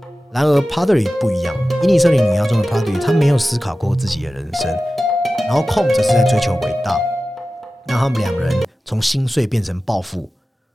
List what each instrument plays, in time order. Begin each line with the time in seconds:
Already playing: oud F4
0.03 darbuka tek
0.54 oud A#4, darbuka tek
0.79 darbuka tek
1.06 oud C5
1.45 oud C#5
1.55 darbuka dum
1.68 oud C5, darbuka ka
1.81 darbuka tek
2.06 oud C#5
2.18 oud D#5
2.32 darbuka tek
2.45 oud C#5
2.53 oud C5
2.58 darbuka ka
2.63 oud A#4
2.74 oud G#4
2.82 darbuka tek
2.87 oud G4
2.95 oud F4
3.08 oud G#4, darbuka tek
3.21 oud A#4
3.82 darbuka dum
3.95 darbuka ka
4.08 darbuka tek
4.53 oud F5
4.59 oud D#5, darbuka tek
4.84 darbuka ka
4.98 oud F5
5.09 darbuka tek
5.25 oud G5
5.35 oud D#5, darbuka tek
5.56 oud C#5
5.68 oud A#4
5.78 oud C5
5.90 oud C#5
5.99 oud D#5
6.09 oud F5, darbuka dum
6.23 oud D#5, darbuka ka
6.35 oud C#5, darbuka tek
6.62 oud D#5
6.86 oud F5, darbuka tek
7.12 darbuka ka
7.37 darbuka tek
7.63 darbuka tek
7.89 oud C#5
8.15 oud C5
8.25 oud A#4
8.39 darbuka dum
8.51 oud C5, darbuka ka
8.61 oud A#4